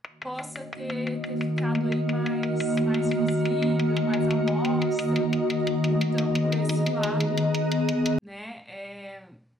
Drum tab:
HH |xxxxxxxx|xxxxxxxx|xxxxxxxx|xxxxxxxx|

HH |xxxxxxxx|xxxxxxxx|